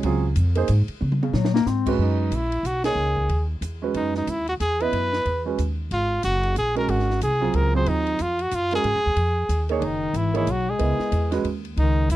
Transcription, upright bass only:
0.03 0.35 C#2 medium
0.36 0.68 F2 medium
0.69 0.88 G#2 medium
0.88 muted upright bass stroke soft
1.02 1.33 C#3 medium
1.33 1.65 A#2 loud
1.66 1.98 G#2 medium
1.99 2.30 F#2 medium
2.31 2.62 A#1 medium
2.63 2.95 B1 medium
2.95 3.28 C#2 medium
3.29 3.61 D#2 medium
3.61 3.93 E2 medium
3.94 4.26 F#2 medium
4.27 4.59 D#2 medium
4.60 4.92 E2 medium
4.93 5.24 F#2 medium
5.26 5.57 E2 medium
5.59 5.90 D#2 medium
5.91 6.22 G#1 medium
6.24 6.55 F#1 medium
6.56 6.87 A#1 medium
6.88 7.20 G#1 medium
7.22 7.53 C2 medium
7.54 7.85 C#2 medium
7.86 8.18 D#2 medium
8.20 8.51 F2 medium
8.52 8.83 F#2 medium
8.84 8.95 G#2 medium
8.95 9.05 F#2 medium
9.06 9.15 D#2 medium
9.16 9.48 F2 medium
9.49 9.81 D#2 medium
9.82 10.13 F#1 medium
10.13 10.46 G#1 medium
10.47 10.79 B1 medium
10.80 10.98 C#2 medium
10.99 muted upright bass stroke soft
11.12 11.43 E2 medium
11.44 11.76 D#2 medium
11.77 12.08 C#2 medium
12.09 12.15 E2 medium

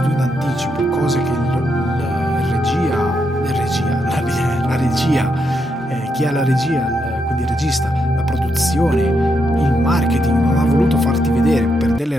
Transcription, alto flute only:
0.00 0.38 C4 medium
0.36 0.81 D4 medium
0.79 1.59 D#4 medium
1.58 1.67 G4 medium
1.65 2.01 F4 medium
1.99 2.09 G#4 medium
2.08 2.53 G4 medium
2.51 3.79 G#4 medium
4.20 4.66 F4 medium
4.64 5.50 D#4 medium

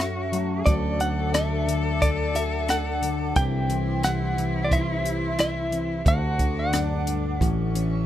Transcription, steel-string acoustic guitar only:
0.00 0.62 F#2 medium
0.00 0.31 F#3 medium
0.00 0.63 A3 medium
0.00 0.62 C#4 medium
0.00 0.63 F#4 medium
0.32 0.62 F#3 medium
0.67 3.36 D2 medium
0.67 0.99 D3 medium
0.67 1.34 F#3 medium
0.67 2.01 A3 medium
0.67 2.33 F#4 medium
1.00 1.67 D3 medium
1.35 3.36 F#3 medium
1.68 3.01 D3 medium
2.02 2.68 A3 medium
2.35 3.32 F#4 medium
2.69 3.36 A3 medium
3.02 3.36 D3 medium
3.36 3.70 C3 medium
3.36 3.69 E3 medium
3.36 4.04 C4 medium
3.36 4.70 E4 medium
3.70 4.35 E3 medium
4.36 5.70 E3 medium
4.71 5.03 E4 medium
5.04 5.37 E4 medium
5.38 6.02 E4 medium
5.71 6.01 E3 medium
6.05 6.72 D2 medium
6.39 7.40 D3 medium
6.73 7.06 F#2 medium
7.06 7.40 G2 medium
7.41 8.06 A2 medium
7.75 8.06 E3 medium

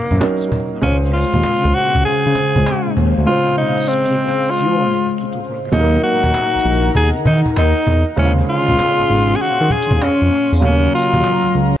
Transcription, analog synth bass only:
0.11 0.20 F#2 medium
0.83 1.25 C#2 loud
1.34 1.42 D#2 loud
1.65 1.73 C#2 medium
1.95 2.03 C#2 medium
2.06 2.14 C#3 soft
2.26 2.34 C#3 loud
2.56 2.64 C#2 medium
2.97 3.14 D#2 loud
3.18 3.26 D2 loud
5.73 5.98 D#2 loud
6.24 6.32 D#2 loud
6.55 6.59 A#1 medium
6.65 6.90 A#1 medium
6.95 7.12 D#2 loud
7.26 7.42 D#3 loud
7.57 7.74 D#2 medium
7.87 8.04 E2 loud
8.18 8.43 D#2 loud
8.69 8.77 C#2 loud
8.99 9.03 G#1 medium
9.10 9.35 G#1 loud
9.40 9.48 D#3 soft
9.61 9.69 D#3 loud
9.91 9.99 D#2 medium
10.01 10.09 F2 soft
10.22 10.30 F2 medium
10.52 10.61 E2 loud
10.62 10.88 D#2 loud
11.14 11.22 D#2 medium
11.44 11.48 C#2 medium
11.54 11.77 C#2 medium

